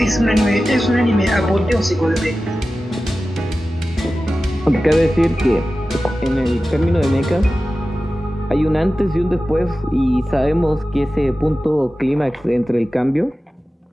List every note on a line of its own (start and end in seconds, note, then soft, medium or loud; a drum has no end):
0.00 0.36 G#1 medium
0.00 0.34 F#3 medium
0.00 0.23 B3 medium
0.00 0.34 B3 medium
0.00 0.23 D#4 medium
0.00 0.34 D#4 medium
0.24 1.09 B3 medium
0.24 0.67 D#4 medium
0.24 0.66 G#4 loud
0.37 0.81 G#2 medium
0.37 kick soft
0.37 snare medium
0.37 hi-hat pedal medium
0.37 ride medium
0.65 1.53 D#4 medium
0.65 1.54 F#4 medium
0.65 snare medium
0.65 ride medium
0.71 1.55 A4 medium
0.82 1.26 F#2 medium
1.11 1.69 F#3 medium
1.11 1.69 B3 medium
1.11 1.69 D#4 medium
1.27 1.70 E2 medium
1.27 kick soft
1.27 snare medium
1.27 hi-hat pedal medium
1.27 ride medium
1.72 2.15 F#2 medium
1.72 kick soft
1.72 ride medium
2.02 2.16 E3 medium
2.02 2.16 A3 medium
2.02 2.17 C#4 medium
2.16 2.61 A2 medium
2.16 kick soft
2.16 snare medium
2.16 hi-hat pedal medium
2.16 ride medium
2.46 2.60 A3 medium
2.46 2.60 D#4 medium
2.46 2.61 G#4 medium
2.62 3.05 B2 medium
2.62 kick soft
2.62 ride medium
2.91 snare medium
3.06 3.50 F#2 medium
3.06 kick soft
3.06 snare medium
3.06 hi-hat pedal medium
3.06 ride medium
3.36 3.50 E3 medium
3.36 3.51 B3 medium
3.36 3.51 D#4 medium
3.36 3.51 G#4 medium
3.36 ride soft
3.52 3.96 E2 medium
3.52 kick soft
3.52 ride medium
3.82 ride medium
3.97 4.42 D#2 medium
3.97 4.29 E4 medium
3.97 kick soft
3.97 snare medium
3.97 hi-hat pedal medium
4.27 4.41 G#3 medium
4.27 4.42 C#4 medium
4.27 4.42 E4 medium
4.27 4.71 F#4 medium
4.27 ride soft
4.43 4.89 C#2 medium
4.43 kick soft
4.43 ride medium
4.73 4.89 G#3 medium
4.73 4.89 C#4 medium
4.73 4.90 E4 medium
4.73 4.80 F#4 medium
4.90 5.38 F#1 medium
4.90 5.35 G#4 medium
4.90 kick soft
4.90 snare medium
4.90 hi-hat pedal soft
4.90 ride medium
5.23 ride soft
5.38 5.89 G#1 medium
5.38 5.70 G#3 medium
5.38 5.70 B3 medium
5.38 5.70 F#4 medium
5.38 5.41 G4 medium
5.38 5.91 G#4 medium
5.38 5.70 A#4 medium
5.38 kick soft
5.38 ride medium
5.90 6.42 A#1 medium
5.90 6.45 B4 medium
5.90 kick soft
5.90 snare medium
5.90 hi-hat pedal medium
5.90 ride medium
6.26 ride soft
6.45 7.00 D#2 medium
6.45 7.38 A#4 medium
6.45 snare soft
6.63 snare soft
6.82 floor tom medium
7.02 7.40 G2 medium
7.02 7.37 D#3 medium
7.02 7.38 C#4 medium
7.02 7.38 G4 medium
7.02 7.38 A#4 medium
7.02 snare medium
7.02 hi-hat pedal soft
7.22 snare medium
7.42 11.61 G#1 medium
7.42 11.66 G#3 medium
7.42 11.68 B3 medium
7.42 11.69 F#4 medium
7.42 11.64 G#4 medium
7.42 kick soft
7.42 crash soft
7.46 11.69 A#4 medium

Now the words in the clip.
Es un anime, es un anime apoteósico de mechas. Aunque cabe decir que en el término de mechas hay un antes y un después y sabemos que ese punto clímax entre el cambio